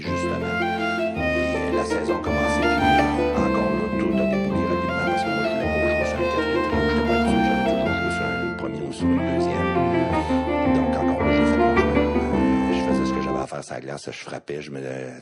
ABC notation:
X:1
M:6/8
L:1/8
Q:3/8=108
K:F
V:1 name="Violin"
c2 f g f e | _e2 d c B c | d2 f g d =B | c3 z e d |
c2 f g f e | _e2 d c B c | B2 f g2 e | f3 z3 |
A6- | A6 | B3 =B3 | A3 c2 z |]
V:2 name="Grand piano"
F,, F A F E F | _E,, F A F _E F | D,, D [FB] D,, D [F=B] | C,, A, [Fc] C,, G, [Gc] |
F,, F c F E F | _E,, F c F _E F | D,, B, [FB] C,, C [EB] | F,, F A F E F |
F,, C F F,, C F | _E,, C F E,, C F | D,, B, [FB] D,, =B, [FG] | C,, C [FA] C,, C [EG] |]
V:3 name="Cello"
A,6 | C3 A,3 | B,3 =B,3 | A,3 A, G, A, |
A,6- | A,6 | B,6 | A,4- A, z |
C E F G F E | _E C D C B, C | D2 F G D =B, | C3 z3 |]